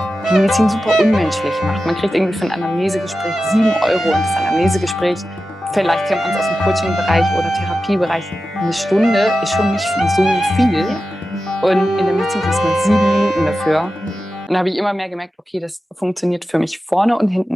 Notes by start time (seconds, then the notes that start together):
Already playing: D3 G3
0.01 G2
0.23 E5, tabla te
0.35 D5, tabla te
0.48 C5, tabla na, tabla ge
0.59 D3
0.87 E5, tabla te
1.00 D5, tabla te
1.11 D3 C5, tabla tin, tabla ge
1.17 D5
1.25 C5
1.62 tabla tin, tabla ge
1.70 G3
1.87 tabla na
1.99 tabla ke
2.12 tabla te
2.24 tabla te
2.29 G3
2.36 tabla ke
2.49 tabla te
2.61 tabla tin
2.84 G2 D5
3.12 F5, tabla tin
3.37 E5, tabla na
3.43 D3
3.61 E5, tabla te
3.75 tabla te
3.87 F5, tabla ke
4.00 G3, tabla te
4.12 G5, tabla tin, tabla ge
4.59 G3, tabla tin, tabla ge
4.88 tabla na
5.00 tabla ke
5.12 G2, tabla te
5.25 tabla te
5.38 tabla ke
5.50 tabla te
5.62 tabla tin
5.71 D3
5.85 D5, tabla na
6.10 F5, tabla tin
6.28 G3
6.34 E5, tabla na
6.60 E5, tabla na, tabla ge
6.84 G3 F5, tabla ge
7.08 G5, tabla tin, tabla ge
7.40 G2
7.58 tabla tin, tabla ge
7.82 tabla na
7.96 D3
8.07 tabla te
8.19 tabla te
8.32 tabla ke
8.44 tabla te
8.53 G3, tabla tin
8.79 D5
9.03 F5, tabla tin
9.10 G3
9.27 E5, tabla na
9.50 E5, tabla na, tabla ge
9.64 G2
9.75 F5, tabla te
10.00 G5, tabla tin, tabla ge
10.19 D3
10.50 tabla tin, tabla ge
10.75 G3, tabla na
10.99 tabla te
11.11 tabla te
11.22 tabla ke
11.30 G3, tabla te
11.47 tabla tin
11.70 G4, tabla na
11.87 G2
11.95 tabla tin
12.19 A#4, tabla na
12.41 D3 C5, tabla na, tabla ge
12.67 tabla ge
12.89 D3 C5, tabla tin, tabla ge
13.37 tabla tin, tabla ge
13.46 G3
13.60 tabla na
13.84 tabla te
13.96 tabla te
14.01 G3
14.07 tabla ke
14.19 tabla te
14.32 tabla tin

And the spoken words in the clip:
die Medizin super unmenschlich macht. Man kriegt irgendwie für ein Anamnesegespräch sieben Euro und das Anamnesegespräch, vielleicht kennt man es aus dem Coaching-Bereich oder Therapiebereich, eine Stunde ist schon nicht so viel. Ja. Und in der Medizin kriegt man sieben Minuten dafür. Und da habe ich immer mehr gemerkt, okay, das funktioniert für mich vorne und hinten